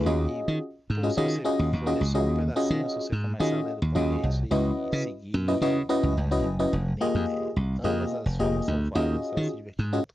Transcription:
0.06 D#2 C#4 F4 F#4 G#4 D#5
0.48 D#3
0.90 G#2
1.03 C#4 F4 F#4 G#4 D#5
1.17 D#3 C#4 F4 F#4 G#4 D#5
1.45 C#4 F4 F#4 G#4 D#5
1.59 D#2
1.73 D#2
1.86 C#4 F4 F#4 G#4 D#5
2.01 C#2
2.14 C#4 F4 F#4 G#4 D#5
2.29 D#2
2.56 C#4 F4 F#4 G#4 D#5
2.70 D#3
3.12 G#2
3.39 D#3 C#4 F4 F#4 G#4 D#5
3.82 D#2
3.95 D#2 C#4 F4 F#4 G#4 D#5
4.23 C2
4.51 C#2 C#4 E4 F#4 B4 D#5
4.93 C#3
5.34 F#2
5.48 C#4 E4 F#4 B4 D#5
5.61 C#3 C#4 E4 F#4 B4 D#5
5.89 C#4 E4 F#4 B4 D#5
6.03 C#2
6.17 C#2
6.31 C#4 E4 F#4 B4 D#5
6.45 F#1
6.59 C#4 E4 F#4 B4 D#5
6.73 F1
7.01 A#3 F4 G4 G#4 D#5
7.15 F2
7.56 C2
7.84 F2 A#3 F4 G4 G#4 D#5
8.26 F1
8.39 F1 A#3 F4 G4 G#4 D#5
8.68 D2
8.95 D#2 C#4 F4 F#4 G#4 D#5
9.37 D#3
9.79 G#2
9.93 C#4 F4 F#4 G#4 D#5

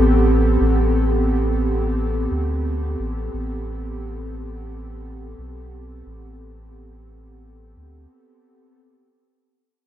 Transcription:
Already playing: A1 B3 C4 G4 A4
0.61 A1
2.31 D2
2.99 A1
3.33 A1
5.38 B1
6.06 A1
7.76 D2

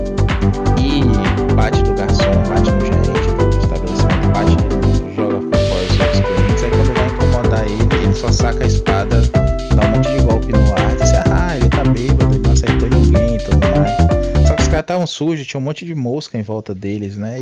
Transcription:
Already playing: D3 G3 B3 D4 G4 D5
0.06 shaker
0.18 G1, closed hi-hat, shaker
0.29 G2, kick, clap, closed hi-hat, shaker
0.42 G2, closed hi-hat, shaker
0.54 shaker
0.66 G1, closed hi-hat, shaker
0.77 kick, closed hi-hat, shaker
0.89 B3 D4 E4, closed hi-hat, shaker
1.01 G1, shaker
1.14 closed hi-hat, shaker
1.25 G1, kick, clap, closed hi-hat, shaker
1.37 B3 D4 G4, closed hi-hat, shaker
1.49 G1 B3 D4 G4, shaker
1.61 closed hi-hat, shaker
1.72 F1 C3 G3 A3 F4 G4, kick, closed hi-hat, swell, shaker
1.85 closed hi-hat, shaker
1.97 shaker
2.08 F1, closed hi-hat, shaker
2.19 F2 D5, kick, clap, closed hi-hat, shaker
2.32 F2, closed hi-hat, shaker
2.45 shaker
2.56 F1, closed hi-hat, shaker
2.67 C5, kick, closed hi-hat, shaker
2.80 A3 F4 G4, closed hi-hat, shaker
2.92 F1, shaker
3.04 closed hi-hat, shaker
3.15 F1 A4, kick, clap, closed hi-hat, shaker
3.27 A3 F4 G4, closed hi-hat, shaker
3.39 G1 D3 G3 B3 E4 G4 B4, shaker
3.52 closed hi-hat, shaker
3.63 kick, closed hi-hat, shaker
3.75 closed hi-hat, shaker
3.87 open hi-hat, shaker
3.99 G1, closed hi-hat, shaker
4.11 G2, kick, clap, closed hi-hat, shaker
4.23 G2, closed hi-hat, shaker
4.35 open hi-hat, shaker
4.47 E2, closed hi-hat, shaker
4.58 kick, closed hi-hat, shaker
4.70 B3 E4 G4, closed hi-hat, shaker
4.82 G1, open hi-hat, shaker
4.94 closed hi-hat, shaker
5.18 B3 E4 G4
5.30 B3 E4 G4
5.53 G1 B3 G4 A4 D5, kick, closed hi-hat, crash, downlifter, shaker
5.66 closed hi-hat, shaker
5.78 open hi-hat, shaker
5.89 G1, closed hi-hat, shaker
6.00 G2 B3 G4 A4 D5, kick, clap, closed hi-hat, shaker
6.13 G2, closed hi-hat, shaker
6.24 B4, open hi-hat, shaker
6.37 G1, closed hi-hat, shaker
6.49 B3 G4 A4, kick, closed hi-hat, shaker
6.61 closed hi-hat, shaker
6.72 G1 A4, open hi-hat, shaker
6.85 closed hi-hat, shaker
6.95 G1 B3 G4 A4, kick, clap, closed hi-hat, shaker
7.09 closed hi-hat, shaker
7.19 F1 B4, open hi-hat, shaker
7.32 closed hi-hat, shaker
7.44 G1 B3 G4 A4, kick, closed hi-hat, shaker
7.56 closed hi-hat, shaker
7.68 open hi-hat, shaker
7.80 G1, closed hi-hat, shaker
7.92 G2 B3 G4 A4, kick, clap, closed hi-hat, shaker
8.04 G2, closed hi-hat, shaker
8.16 open hi-hat, shaker
8.28 G1, closed hi-hat, shaker
8.39 B3 G4 A4, kick, closed hi-hat, shaker
8.52 closed hi-hat, shaker
8.63 G1, open hi-hat, shaker
8.75 closed hi-hat, shaker
8.87 G1 B3 G4 A4, kick, clap, closed hi-hat, shaker
8.99 closed hi-hat, shaker
9.11 B1, open hi-hat, shaker
9.23 closed hi-hat, shaker
9.34 C2 C4 E4 G4 E5, kick, closed hi-hat, shaker
9.47 closed hi-hat, shaker
9.59 open hi-hat, shaker
9.71 C2, closed hi-hat, shaker
9.82 C3 C4 E4 G4 E5, kick, clap, closed hi-hat, shaker
9.94 C3, closed hi-hat, shaker
10.05 D5, open hi-hat, shaker
10.18 C2, closed hi-hat, shaker
10.30 C4 E4 G4, kick, closed hi-hat, shaker
10.42 closed hi-hat, shaker
10.53 C2 C5, open hi-hat, shaker
10.66 closed hi-hat, shaker
10.76 C2 C4 E4 G4 C5, kick, clap, closed hi-hat, shaker
10.90 closed hi-hat, shaker
11.00 B1 E5, open hi-hat, shaker
11.14 closed hi-hat, shaker
11.25 C2 C4 E4 G4, kick, closed hi-hat, shaker
11.38 closed hi-hat, shaker
11.49 open hi-hat, shaker
11.61 C2, closed hi-hat, shaker
11.73 C3 C4 E4 G4, kick, clap, closed hi-hat, shaker
11.85 C3, closed hi-hat, shaker
11.97 open hi-hat, shaker
12.09 C2, closed hi-hat, shaker
12.20 C3 C4 E4 G4, kick, closed hi-hat, shaker
12.32 closed hi-hat, shaker
12.44 C2, open hi-hat, shaker
12.56 closed hi-hat, shaker
12.68 C2 C4 E4 G4, kick, clap, closed hi-hat, shaker
12.80 closed hi-hat, shaker
12.91 D2 C4 D4 F4, open hi-hat, shaker
13.04 closed hi-hat, shaker
13.14 D5, kick, closed hi-hat, shaker
13.28 closed hi-hat, shaker
13.39 open hi-hat, shaker
13.51 D2, closed hi-hat, shaker
13.62 D3 C4 D4 G4 D5, kick, clap, closed hi-hat, shaker
13.75 D3, closed hi-hat, shaker
13.85 F5, open hi-hat, shaker
13.99 E2, closed hi-hat, shaker
14.09 C4 D4 F4 D5, kick, closed hi-hat, shaker
14.23 closed hi-hat, shaker
14.35 D2, open hi-hat, shaker
14.45 E5, closed hi-hat, shaker
14.59 D2 C4 D4 G4, kick, clap, closed hi-hat, shaker
14.71 closed hi-hat, shaker

